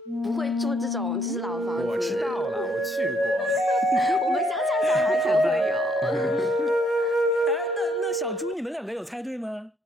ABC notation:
X:1
M:4/4
L:1/16
Q:1/4=59
K:Bbm
V:1 name="Alto flute"
B,4 B4 d4 g3 f | e4 d2 B8- B z |]